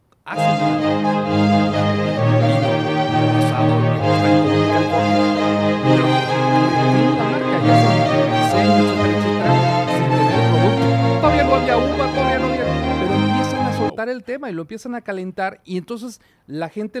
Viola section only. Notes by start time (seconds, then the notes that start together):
0.35 D#3 D#4
0.58 D#3 D#4
0.81 D#3 D#4
1.04 D#3 D#4
1.27 D#3 D#4
1.50 D#3 D#4
1.73 D#3 D#4
1.96 D#3 D#4
2.18 D#3 D#4
2.41 D#3 D#4
2.64 D#3 D#4
2.87 D#3 D#4
3.10 D#3 D#4
3.33 D#3 D#4
3.56 D#3 D#4
3.78 D#3 D#4
4.02 D#3 D#4
4.24 D#3 D#4
4.46 D#3 D#4
4.69 D#3 D#4
4.92 D#3 D#4
5.14 D#3 D#4
5.37 D#3 D#4
5.59 D#3 D#4
5.82 D#3 D#4
6.04 D#3 D#4
6.27 D#3 D#4
6.50 D#3 D#4
6.72 D#3 D#4
6.95 D#3 D#4
7.18 D#3 D#4
7.40 D#3 D#4
7.63 D#3 D#4
7.85 D#3 D#4
8.08 D#3 D#4
8.30 D#3 D#4
8.52 G#3 D#4
8.74 G#3 D#4
8.97 G#3 D#4
9.19 G#3 D#4
9.42 F3 D#4
9.64 F3 D#4
9.87 F3 D#4
10.10 F3 D#4
10.32 F3 C#4
10.54 F3 C#4
10.77 F3 C#4
11.00 F3 C#4
11.23 D#3 D#4
11.46 D#3 D#4
11.68 D#3 D#4
11.91 D#3 D#4
12.14 D#3 C#4
12.38 D#3 C#4
12.60 D#3 C#4
12.84 D#3 C#4
13.08 D#3 C4
13.32 D#3 C4
13.55 D#3 C4
13.79 D#3 C4